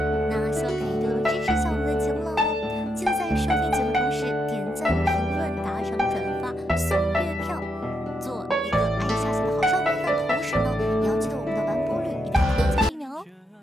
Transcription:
Already playing: fingered electric bass D2, steel-string acoustic guitar D2 D3 A3 D4 F#4, upright piano F#5
0.13 steel-string acoustic guitar D4
0.34 steel-string acoustic guitar D3
0.56 steel-string acoustic guitar E4
0.68 steel-string acoustic guitar F#4
0.80 steel-string acoustic guitar A2
1.04 steel-string acoustic guitar D4
1.25 upright piano E5
1.48 fingered electric bass D2, steel-string acoustic guitar D2, upright piano F#5
1.70 steel-string acoustic guitar A3
1.94 steel-string acoustic guitar D4
2.16 steel-string acoustic guitar D3
2.37 steel-string acoustic guitar D4, upright piano A5
2.63 steel-string acoustic guitar A2
2.86 steel-string acoustic guitar D4
3.06 upright piano G5
3.30 fingered electric bass D2, steel-string acoustic guitar D2
3.50 steel-string acoustic guitar A3, upright piano F#5
3.73 steel-string acoustic guitar D4, upright piano G5
3.95 upright piano F#5
3.99 steel-string acoustic guitar D3
4.22 steel-string acoustic guitar D4
4.66 steel-string acoustic guitar D2
4.85 upright piano E5
4.89 fingered electric bass E2, steel-string acoustic guitar E2 E3 G3 D4 G4
5.07 upright piano G5
5.14 steel-string acoustic guitar G3
5.36 steel-string acoustic guitar D4
5.57 steel-string acoustic guitar E3
5.81 steel-string acoustic guitar G4
5.99 steel-string acoustic guitar B2, upright piano G5
6.27 steel-string acoustic guitar D4
6.70 fingered electric bass E2, steel-string acoustic guitar E2, upright piano E5
6.91 steel-string acoustic guitar G3, upright piano D5
7.15 steel-string acoustic guitar D4, upright piano E5
7.39 steel-string acoustic guitar E3
7.62 steel-string acoustic guitar G4
7.82 steel-string acoustic guitar B2
8.06 steel-string acoustic guitar D4
8.51 steel-string acoustic guitar E2, upright piano C#5
8.73 fingered electric bass A1, steel-string acoustic guitar A2, upright piano D5
8.97 steel-string acoustic guitar G3
9.09 steel-string acoustic guitar A3
9.20 steel-string acoustic guitar D4
9.43 steel-string acoustic guitar D3
9.63 steel-string acoustic guitar E4, upright piano F#5
9.86 steel-string acoustic guitar E2, upright piano E5
10.07 upright piano D5
10.12 steel-string acoustic guitar D4
10.29 upright piano E5
10.53 fingered electric bass A1, steel-string acoustic guitar A2, upright piano D5
10.79 steel-string acoustic guitar A3
11.02 steel-string acoustic guitar D4
11.23 steel-string acoustic guitar D3
11.47 steel-string acoustic guitar E4
11.69 steel-string acoustic guitar E2
11.91 steel-string acoustic guitar A2
12.13 steel-string acoustic guitar B2
12.35 fingered electric bass C2, steel-string acoustic guitar C3 G3 C4 D4 G4, upright piano G5, kick, floor tom, crash
12.58 fingered electric bass C2, five-string banjo B4, floor tom, tambourine
12.69 steel-string acoustic guitar C4 D4 G4
12.78 steel-string acoustic guitar C3 G3 C4 D4 G4, five-string banjo A4, upright piano A5, kick, snare, floor tom, tambourine

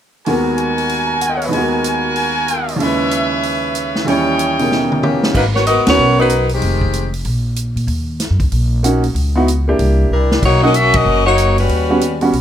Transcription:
0.25 grand piano D#2 D#3 G#3 B3 F#4 A#4, trumpet section F#4 A#4 G#5, open hi-hat
0.58 closed hi-hat
0.78 open hi-hat
0.89 open hi-hat
1.07 grand piano A#5
1.14 grand piano G#5
1.21 grand piano F#5, closed hi-hat
1.29 grand piano D#5
1.37 grand piano C#5
1.42 grand piano B4, open hi-hat
1.49 grand piano D#2 D#3, trumpet section F#4 A#4 G#5, open hi-hat
1.53 grand piano G#3 B3
1.57 grand piano F#4 A#4
1.84 closed hi-hat
2.16 open hi-hat
2.48 closed hi-hat
2.68 open hi-hat
2.76 grand piano D#2 C#3, trumpet section B4 C#5 E5, open hi-hat
2.81 grand piano G#3 E4
2.87 grand piano B4
3.11 closed hi-hat
3.43 open hi-hat
3.75 closed hi-hat
3.95 snare
4.05 grand piano D#2 E3 G3 C#4, trumpet section C#5 D#5 G5, open hi-hat
4.09 grand piano E4 C#5
4.39 closed hi-hat
4.59 grand piano B2 C#3 D#4 A#4, open hi-hat
4.72 snare
4.92 mid tom
5.03 saxophone section E3 A#3 C#4 G4, mid tom
5.23 snare
5.34 upright bass G#1, saxophone section F#3 A#3 D#4 B4, kick, crash
5.55 saxophone section B3 F#4 A#4 C#5, snare
5.66 saxophone section B3 F#4 A#4 D#5, closed hi-hat
5.77 upright bass C#2
5.87 upright bass D#2, grand piano B3 C#4 F#4 A#4, saxophone section B3 F#4 A#4 C#5, snare, ride
5.97 upright bass B1
6.19 saxophone section F#3 D#4 A#4 B4
6.29 closed hi-hat
6.49 saxophone section G#3, open hi-hat
6.54 saxophone section D#3 C4 G4
6.62 upright bass F1, open hi-hat
6.81 kick
6.93 closed hi-hat
7.14 open hi-hat
7.25 upright bass A#1, open hi-hat
7.56 closed hi-hat
7.76 upright bass A#2, open hi-hat
7.87 upright bass D#2, open hi-hat
8.20 snare, closed hi-hat
8.30 upright bass F#2
8.40 upright bass C#2, kick, open hi-hat
8.52 upright bass A#1, open hi-hat
8.83 grand piano A#3 C#4 D#4 F#4, closed hi-hat
9.04 open hi-hat
9.15 upright bass C#2, open hi-hat
9.36 grand piano B3 D#4 E4 F#4
9.48 closed hi-hat
9.68 grand piano A#3 D4 E4 G4
9.79 upright bass C2, open hi-hat
10.11 upright bass C2, saxophone section G3 D4 E4 A#4
10.31 snare
10.43 upright bass B1, saxophone section A#3 D#4 F#4 C#5, kick, crash
10.62 grand piano A#3 C#4 D#4 F#4, saxophone section C#4 F#4 A#4 D#5
10.74 saxophone section C#4 F#4 A#4 E5, closed hi-hat
10.94 saxophone section C#4 F#4 A#4 D#5, kick, ride
11.05 upright bass F#1
11.26 saxophone section A#3 D#4 F#4 C#5
11.38 closed hi-hat
11.58 saxophone section G3 C#4 F#4 B4, open hi-hat
11.69 upright bass D#2, open hi-hat
11.90 grand piano G3 B3 C#4 F#4
12.01 closed hi-hat
12.21 grand piano G3 B3 C#4 F#4, open hi-hat
12.32 upright bass B1, open hi-hat

